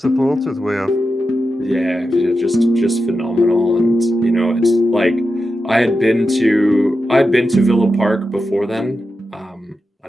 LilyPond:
<<
  \new Staff \with { instrumentName = "Steel tongue drum" } { \time 3/4 \key bes \major \tempo 4 = 72 r4 g'8 c'4 f'8 | r4 f'8 bes4 f'8 | c'4 g'8 c'4 f'8 | bes4 g'8 d'4 g'8 | }
  \new Staff \with { instrumentName = "Steel tongue drum" } { \time 3/4 \key bes \major c'2 c'4 | bes2 bes4 | r2 c'4 | g2 g4 | }
>>